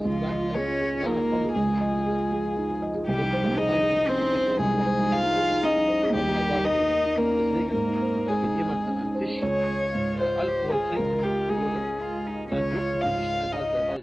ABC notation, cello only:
X:1
M:3/4
L:1/8
Q:1/4=118
K:Dblyd
V:1 name="Cello"
F,2 D2 B,2 | A,4- A, z | G,2 E2 C2 | A,2 F2 E2 |
G,2 E2 B,2 | B,2 A,3 z | A2 F2 G F- | F2 E D F E |
D F3 E D |]